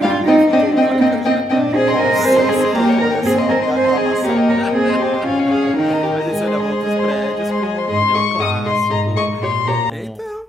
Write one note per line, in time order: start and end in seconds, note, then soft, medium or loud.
0.02 0.11 G3 medium
0.02 0.26 F4 medium
0.02 0.10 F5 medium
0.02 0.13 G5 medium
0.27 0.36 C4 medium
0.27 0.51 D#4 medium
0.27 0.36 D#5 medium
0.27 0.35 G5 medium
0.52 0.61 C4 medium
0.52 0.76 D4 medium
0.52 0.61 D#5 medium
0.52 0.60 G5 soft
0.77 1.03 C4 medium
0.77 0.85 C4 medium
0.77 0.85 D#5 soft
0.77 0.86 G5 medium
1.01 1.25 A#3 medium
1.01 1.09 C4 medium
1.01 1.10 D#5 medium
1.01 1.09 G5 medium
1.25 1.34 C4 medium
1.25 1.34 D#5 medium
1.25 1.33 G5 medium
1.50 1.59 C4 medium
1.50 1.77 D4 medium
1.50 1.59 D#5 soft
1.50 1.58 G5 medium
1.75 2.20 C4 medium
1.75 1.99 G#4 medium
1.75 1.89 C5 medium
1.75 1.90 G#5 soft
1.87 2.01 D#5 soft
1.87 2.01 C6 soft
2.00 2.26 A#4 medium
2.00 2.14 C5 soft
2.00 2.14 G#5 soft
2.12 2.24 D#5 soft
2.12 2.25 C6 soft
2.25 2.69 C4 medium
2.25 2.50 C5 medium
2.25 2.39 C5 soft
2.25 2.38 G#5 medium
2.36 2.52 D#5 soft
2.36 2.50 C6 soft
2.49 2.76 G#4 medium
2.49 2.65 C5 soft
2.49 2.63 G#5 soft
2.61 2.75 D#5 soft
2.61 2.74 C6 soft
2.74 3.19 A#3 medium
2.74 2.99 G4 medium
2.74 2.90 A#4 soft
2.74 2.86 A#5 medium
2.85 3.03 C#5 soft
2.85 3.00 G5 soft
2.99 3.08 A#4 medium
2.99 3.16 A#4 soft
2.99 3.13 A#5 soft
3.12 3.25 C#5 soft
3.12 3.24 G5 soft
3.25 3.69 C4 medium
3.25 3.33 G#4 medium
3.25 3.40 C5 soft
3.25 3.40 G#5 soft
3.38 3.52 D#5 soft
3.38 3.51 C6 soft
3.49 3.58 A#4 medium
3.49 3.64 C5 soft
3.49 3.63 G#5 soft
3.62 3.75 D#5 soft
3.62 3.73 C6 soft
3.74 4.18 C4 medium
3.74 3.99 C5 medium
3.74 3.90 C5 soft
3.74 3.87 G#5 soft
3.85 4.02 D#5 soft
3.85 3.99 C6 soft
3.97 4.24 G#4 medium
3.97 4.15 C5 soft
3.97 4.14 G#5 soft
4.12 4.25 D#5 soft
4.12 4.23 C6 soft
4.24 4.69 A#3 medium
4.24 4.32 G4 medium
4.24 4.39 C#5 soft
4.24 4.38 A#5 soft
4.36 4.52 D#5 soft
4.36 4.50 G5 soft
4.49 4.58 A#4 medium
4.49 4.65 C#5 soft
4.49 4.65 A#5 soft
4.63 4.74 D#5 soft
4.63 4.75 G5 soft
4.74 5.19 C4 soft
4.74 4.99 G#4 medium
4.74 4.89 C5 soft
4.74 4.91 G#5 soft
4.88 5.02 D#5 soft
4.88 5.04 C6 soft
5.00 5.25 G4 medium
5.00 5.15 C5 soft
5.00 5.15 G#5 soft
5.13 5.25 D#5 soft
5.13 5.26 C6 soft
5.25 5.70 C#4 soft
5.25 5.33 F4 medium
5.25 5.40 F5 soft
5.25 5.41 G#5 soft
5.39 5.53 C#5 soft
5.39 5.54 F5 soft
5.50 5.76 G#4 medium
5.50 5.65 F5 soft
5.50 5.67 G#5 soft
5.63 5.76 C#5 soft
5.63 5.78 F5 soft
5.77 6.24 D#3 soft
5.77 6.02 D#4 medium
5.77 5.91 A#4 soft
5.77 5.94 G5 soft
5.90 6.05 D#5 soft
5.90 6.07 A#5 soft
6.03 6.11 G4 soft
6.03 6.19 A#4 soft
6.03 6.20 G5 soft
6.18 6.30 D#5 soft
6.18 6.31 A#5 soft
6.30 6.77 G#3 soft
6.30 7.61 G#4 medium
6.30 6.45 D#5 soft
6.30 6.48 G#5 soft
6.44 6.59 C5 soft
6.44 6.61 C6 soft
6.57 6.71 D#5 soft
6.57 6.74 G#5 soft
6.70 6.82 C5 soft
6.70 6.84 C6 soft
6.83 7.31 G#3 soft
6.83 6.97 D#5 soft
6.83 7.00 G#5 soft
6.96 7.10 C5 soft
6.96 7.13 C6 soft
7.09 7.24 D#5 soft
7.09 7.26 G#5 soft
7.22 7.35 C5 soft
7.22 7.37 C6 soft
7.35 7.84 G#3 soft
7.35 7.50 D#5 soft
7.35 7.53 G#5 soft
7.49 7.64 C5 soft
7.49 7.65 C6 soft
7.62 7.78 D#5 soft
7.62 7.80 G#5 soft
7.76 7.88 C5 soft
7.76 7.90 C6 soft
7.88 8.34 G#2 soft
7.88 7.97 G#4 soft
7.88 7.96 D#5 soft
7.88 8.16 C6 medium
8.14 8.22 G#4 soft
8.14 8.23 D#5 soft
8.14 8.41 C#6 medium
8.40 8.86 G#2 soft
8.40 8.48 G#4 soft
8.40 8.48 D#5 soft
8.40 8.49 D#6 medium
8.65 8.73 G#4 soft
8.65 8.74 D#5 soft
8.65 8.91 C6 medium
8.90 9.36 G#2 soft
8.90 8.98 G#4 soft
8.90 8.99 D#5 soft
8.90 9.00 A#5 medium
9.16 9.24 G#4 soft
9.16 9.25 D#5 soft
9.16 9.25 C#6 medium
9.42 9.87 A#2 soft
9.42 9.50 G4 soft
9.42 9.51 C#5 soft
9.42 9.69 C6 soft
9.67 9.75 G4 soft
9.67 9.76 C#5 soft
9.67 9.90 A#5 medium